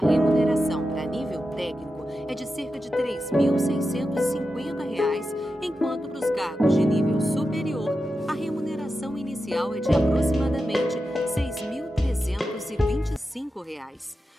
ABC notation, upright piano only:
X:1
M:4/4
L:1/8
Q:"Swing 16ths" 1/4=73
K:C#dor
V:1 name="Upright piano" clef=bass
[C,,E,G,B,D]8 | [F,,E,G,B,C]8 | [G,,A,,D,F,C]8 | [E,G,B,D]8 |]